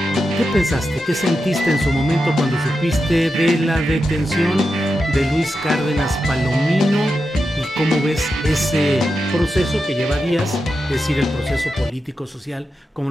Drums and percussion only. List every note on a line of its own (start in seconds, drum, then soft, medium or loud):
0.14 snare loud
0.14 open hi-hat medium
0.14 maracas loud
0.42 maracas medium
0.57 kick medium
0.70 kick loud
0.70 open hi-hat medium
0.70 maracas loud
0.98 maracas medium
1.26 snare loud
1.26 open hi-hat medium
1.26 maracas loud
1.54 snare medium
1.54 maracas medium
1.69 snare medium
1.81 kick loud
1.81 open hi-hat medium
1.81 maracas loud
2.09 maracas medium
2.37 snare loud
2.37 open hi-hat medium
2.37 maracas medium
2.65 maracas medium
2.92 kick loud
2.92 open hi-hat medium
2.92 maracas loud
3.21 maracas medium
3.47 snare loud
3.47 open hi-hat medium
3.47 maracas loud
3.75 kick medium
3.75 maracas medium
3.89 kick medium
4.03 kick medium
4.03 open hi-hat medium
4.03 maracas loud
4.31 maracas medium
4.58 snare loud
4.58 open hi-hat medium
4.58 maracas loud
4.86 maracas medium
5.00 kick medium
5.13 kick loud
5.13 open hi-hat medium
5.13 maracas medium
5.42 maracas medium
5.69 snare loud
5.69 open hi-hat medium
5.69 maracas medium
5.97 kick medium
5.97 maracas medium
6.10 kick medium
6.24 kick medium
6.24 open hi-hat medium
6.24 maracas loud
6.53 maracas medium
6.80 snare loud
6.80 open hi-hat medium
6.80 maracas medium
7.08 maracas medium
7.35 kick loud
7.35 open hi-hat medium
7.35 maracas loud
7.63 maracas medium
7.90 snare loud
7.90 open hi-hat medium
7.90 maracas loud
8.18 kick medium
8.18 maracas medium
8.32 kick medium
8.45 kick medium
8.45 open hi-hat medium
8.45 maracas loud
8.73 maracas medium
9.00 snare loud
9.00 open hi-hat medium
9.00 maracas loud
9.28 maracas medium
9.42 kick medium
9.55 kick loud
9.55 open hi-hat medium
9.55 maracas medium
9.84 maracas medium
10.11 kick medium
10.11 maracas medium
10.39 mid tom medium
10.39 maracas medium
10.53 snare medium
10.66 kick loud
10.66 crash medium
10.94 open hi-hat soft
11.21 snare loud
11.21 open hi-hat medium
11.49 kick medium
11.49 open hi-hat soft
11.76 kick loud
11.76 open hi-hat medium